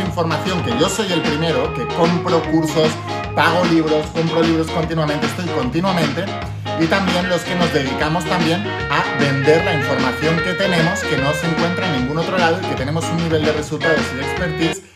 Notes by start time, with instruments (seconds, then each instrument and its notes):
0.06 fingered electric bass G#1, muted clean electric guitar stroke, kick
0.29 upright piano G#3 C4 D#4 G#4, clean electric guitar C4 D#4 G#4, closed hi-hat
0.45 fingered electric bass F1, tonewheel organ G#4, snare, clap
0.59 mid tom
0.69 upright piano G#3 C4 D#4 G#4, clean electric guitar C4 D#4 G#4, floor tom
0.85 fingered electric bass A#1, tonewheel organ A#4, kick, crash
1.08 upright piano A#3 C#4 F4 A#4, clean electric guitar C#4 F4 A#4, tonewheel organ A#4, closed hi-hat
1.24 fingered electric bass F2, muted clean electric guitar stroke, snare, clap
1.48 upright piano A#3 C#4 F4 A#4, clean electric guitar C#4 F4 A#4, tonewheel organ G#4, closed hi-hat
1.65 fingered electric bass D#2, kick
1.88 upright piano A#3 D#4 F#4 A#4, clean electric guitar D#4 F#4 A#4, closed hi-hat
2.04 fingered electric bass G#1, tonewheel organ F#4, snare, clap
2.28 upright piano A#3 D#4 F#4 A#4, clean electric guitar D#4 F#4 A#4, snare, closed hi-hat
2.44 fingered electric bass C#2, tonewheel organ D#4, kick
2.68 upright piano G#3 C#4 F4 G#4, clean electric guitar C#4 F4 G#4, tonewheel organ F4, closed hi-hat
2.84 fingered electric bass G#1, snare, clap
3.07 upright piano G#3 C#4 F4 G#4, clean electric guitar C#4 F4 G#4, closed hi-hat
3.13 tonewheel organ G#4
3.23 fingered electric bass G#1, muted clean electric guitar stroke, kick
3.47 upright piano G#3 C4 D#4 G#4, clean electric guitar C4 D#4 G#4, closed hi-hat
3.63 fingered electric bass D#2, snare, clap
3.87 upright piano G#3 C4 D#4 G#4, clean electric guitar C4 D#4 G#4, closed hi-hat
4.04 fingered electric bass A#1, kick
4.15 snare
4.27 upright piano A#3 C#4 F4 A#4, clean electric guitar C#4 F4 A#4, closed hi-hat
4.43 fingered electric bass F2, muted clean electric guitar stroke, snare, clap
4.67 upright piano A#3 C#4 F4 A#4, clean electric guitar C#4 F4 A#4, closed hi-hat
4.83 fingered electric bass D#2, kick
5.07 upright piano A#3 D#4 F#4 A#4, clean electric guitar D#4 F#4 A#4, closed hi-hat
5.22 fingered electric bass G#1, snare, clap
5.46 upright piano A#3 D#4 F#4 A#4, clean electric guitar D#4 F#4 A#4, closed hi-hat
5.62 fingered electric bass C#2, kick
5.86 upright piano G#3 C#4 F4 G#4, clean electric guitar C#4 F4 G#4, closed hi-hat
6.02 fingered electric bass G#1, snare, clap
6.26 upright piano G#3 C#4 F4 G#4, clean electric guitar C#4 F4 G#4, closed hi-hat
6.42 fingered electric bass G#1, muted clean electric guitar stroke, kick
6.65 upright piano G#3 C4 D#4 G#4, clean electric guitar C4 D#4 G#4, closed hi-hat
6.81 snare, clap
6.94 snare
7.05 upright piano G#3 C4 D#4 G#4, clean electric guitar C4 D#4 G#4, snare
7.21 fingered electric bass A#1, alto saxophone A#3, kick
7.45 fingered electric bass C#2, upright piano A#3 C#4 F4 A#4, alto saxophone C4, clean electric guitar C#4 F4 A#4, closed hi-hat
7.61 fingered electric bass F2, snare
7.85 upright piano A#3 C#4 F4 A#4, alto saxophone C#4, clean electric guitar C#4 F4 A#4, closed hi-hat
8.01 fingered electric bass D#2, alto saxophone D#4, kick
8.24 upright piano A#3 D#4 F#4 A#4, clean electric guitar D#4 F#4 A#4, closed hi-hat
8.39 fingered electric bass G#1, alto saxophone F4, snare
8.64 upright piano A#3 D#4 F#4 A#4, clean electric guitar D#4 F#4 A#4, alto saxophone F#4, open hi-hat
8.79 fingered electric bass C#2, alto saxophone A#4, kick, hi-hat pedal
9.04 fingered electric bass A#1, upright piano G#3 C#4 F4 G#4, clean electric guitar C#4 F4 G#4, closed hi-hat
9.19 fingered electric bass G#1, snare
9.42 upright piano G#3 C#4 F4 G#4, clean electric guitar C#4 F4 G#4, alto saxophone G#4, closed hi-hat
9.59 fingered electric bass G#1, kick
9.82 upright piano G#3 C4 D#4 G#4, clean electric guitar C4 D#4 G#4, alto saxophone A#4, closed hi-hat
9.99 fingered electric bass F1, snare
10.22 upright piano G#3 C4 D#4 G#4, clean electric guitar C4 D#4 G#4, alto saxophone G#4, snare, closed hi-hat
10.37 fingered electric bass A#1, alto saxophone A#4, kick
10.62 fingered electric bass C#2, upright piano A#3 C#4 F4 A#4, clean electric guitar C#4 F4 A#4, alto saxophone C5, closed hi-hat
10.78 fingered electric bass F2, alto saxophone C#5, snare
11.03 upright piano A#3 C#4 F4 A#4, clean electric guitar C#4 F4 A#4, alto saxophone A#4, closed hi-hat
11.18 fingered electric bass D#2, alto saxophone C5, kick
11.42 fingered electric bass C#2, upright piano A#3 D#4 F#4 A#4, clean electric guitar D#4 F#4 A#4, alto saxophone A#4, closed hi-hat
11.57 fingered electric bass G#1, snare
11.81 upright piano A#3 D#4 F#4 A#4, clean electric guitar D#4 F#4 A#4, snare, open hi-hat
11.98 fingered electric bass C#2, kick, hi-hat pedal
12.21 fingered electric bass A#1, upright piano G#3 C#4 F4 G#4, clean electric guitar C#4 F4 G#4, closed hi-hat
12.38 fingered electric bass G#1, snare
12.62 upright piano G#3 C#4 F4 G#4, clean electric guitar C#4 F4 G#4, closed hi-hat
12.77 fingered electric bass G#1, kick
13.01 upright piano G#3 C4 D#4 G#4, clean electric guitar C4 D#4 G#4, closed hi-hat
13.17 fingered electric bass F1, snare
13.30 mid tom
13.40 upright piano G#3 C4 D#4 G#4, clean electric guitar C4 D#4 G#4, snare
13.57 fingered electric bass A#1, kick, hi-hat pedal
13.80 fingered electric bass C#2, upright piano A#3 C#4 F4 A#4, clean electric guitar C#4 F4 A#4, alto saxophone C#5, closed hi-hat
13.96 fingered electric bass F2, alto saxophone A#4, snare
14.21 upright piano A#3 C#4 F4 A#4, clean electric guitar C#4 F4 A#4, alto saxophone G#4, closed hi-hat
14.37 fingered electric bass D#2, alto saxophone F#4, kick
14.60 upright piano A#3 D#4 F#4 A#4, clean electric guitar D#4 F#4 A#4, alto saxophone F4, closed hi-hat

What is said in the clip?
información, que yo soy el primero, que compro cursos, pago libros, compro libros continuamente, estoy continuamente y también los que nos dedicamos también a vender la información que tenemos que no se encuentra en ningún otro lado y que tenemos un nivel de resultados y de expertise